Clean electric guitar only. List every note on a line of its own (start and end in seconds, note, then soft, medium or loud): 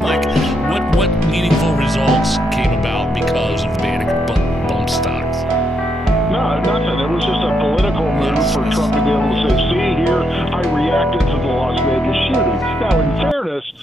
0.00 0.64 D3 medium
0.00 0.93 A3 medium
0.07 0.62 F#4 medium
0.35 0.93 C4 medium
0.64 0.93 F#4 medium
0.92 2.35 A2 medium
1.21 2.63 E3 medium
1.50 2.64 G3 medium
1.78 2.34 E4 medium
2.07 2.64 C4 medium
2.35 2.64 E4 medium
2.64 3.49 E3 soft
2.94 3.78 B3 soft
3.22 4.92 E4 medium
3.49 4.35 E3 soft
3.79 4.63 B3 soft
4.08 5.50 G4 medium
4.35 5.21 E3 medium
4.63 5.50 B3 soft
4.92 6.63 E4 medium
5.22 6.06 E3 medium
5.50 6.09 B3 soft
5.78 6.07 G4 medium
6.06 6.90 A3 soft
6.34 7.20 B3 soft
6.63 8.34 E4 medium
6.92 7.76 A3 soft
7.21 8.05 B3 soft
7.49 8.92 A4 medium
7.77 8.62 A3 soft
8.06 8.92 B3 soft
8.34 10.05 E4 medium
8.63 9.49 A3 soft
8.92 9.77 B3 medium
9.20 9.49 A4 medium
9.48 11.19 E3 medium
9.77 10.63 B3 soft
10.06 11.76 E4 medium
10.35 11.77 G3 medium
10.63 11.48 B3 soft
10.91 12.62 B4 medium
11.19 13.31 E3 medium
11.49 12.33 B3 medium
11.77 13.31 E4 medium
12.06 12.91 G3 medium
12.33 12.95 B3 medium
12.62 12.95 B4 medium
12.92 13.31 A3 medium
13.19 13.31 B3 medium